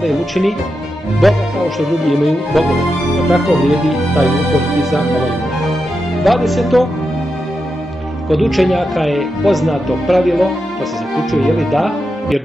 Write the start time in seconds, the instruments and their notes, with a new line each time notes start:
0.09 viola section C4 G#4, violin section F4 D5
0.34 violin section C5
0.57 cello section D#2, double bass section D#2, viola section C#4 G4, violin section D#4 C5
0.82 violin section A#4
1.05 double bass section G#1, cello section G#2, violin section F4 C5
1.29 violin section A#4
1.53 viola section C4 G#4, violin section D#4 C5
1.77 violin section D5
2.02 viola section C4 G#4, violin section C5
2.13 violin section D5
2.25 violin section D#5
2.37 violin section C5
2.48 double bass section F1, cello section F2, viola section F4 G#4, violin section F4 G#5
2.73 viola section D4 F4, violin section C6
2.96 double bass section F1, cello section F2, violin section D4 D6, viola section F4 G#4
3.21 viola section D4 F4, violin section C6
3.45 double bass section F1, cello section F2, viola section F4 G#4, violin section A#5
3.69 viola section D4 F4, violin section G#5
3.93 double bass section F1, cello section F2, viola section B3 B4, violin section B4 G5
4.17 viola section D4 D5
4.41 double bass section F1, cello section F2, viola section B3 B4
4.66 viola section D4 D5
4.89 double bass section F1, cello section F2, viola section B3 B4, violin section G4
5.15 viola section D4 D5
5.38 cello section D#2, double bass section D#2, viola section C4 C5, violin section A#4
5.51 violin section G#5
5.63 viola section D#4 D#5, violin section G5
5.87 double bass section F1, cello section F2, viola section F4 G#4, violin section G#4 F5
6.12 viola section D4 F4, violin section D#5
6.36 double bass section F1, cello section F2, viola section D4 G4, violin section F4 D5
6.62 viola section B3 F4, violin section D5
6.86 double bass section D#2, cello section D#2, viola section D#4 G4, violin section G4 D#5
7.13 viola section C4 D#4
7.37 double bass section D#2, cello section D#2, viola section D#4 G4
7.63 viola section C4 D#4
7.88 double bass section D#2, cello section D#2, viola section D#4 G4
8.13 viola section C4 D#4
8.37 double bass section C2, cello section C3, viola section G3
8.49 violin section G#4
8.63 violin section G4
8.86 viola section A#3, violin section F4 D#5
9.11 violin section D#4
9.34 double bass section G1, cello section G2, viola section B3, violin section D#4 B4
9.59 violin section D4
9.83 double bass section C2, cello section C3, viola section C4, violin section D#4
10.08 violin section D4
10.32 viola section G3, violin section D#4 C5
10.57 violin section F4
10.81 viola section A#3, violin section D#4 C5
10.94 violin section F4
11.06 violin section G4
11.17 violin section F4
11.30 double bass section G#1, cello section G#2
11.42 violin section F4
11.54 violin section D#4
11.78 viola section G#3, violin section D4 C5
12.02 violin section C4
12.25 double bass section D#2, cello section D#2, viola section G3, violin section C4 C#5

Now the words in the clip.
da im učini Boga kao što drugi imaju bogove. Pa tako vrijedi taj ukor i za ovaj umet. 20. Kod učenjaka je poznato pravilo, to se zaključuje, je li da, jer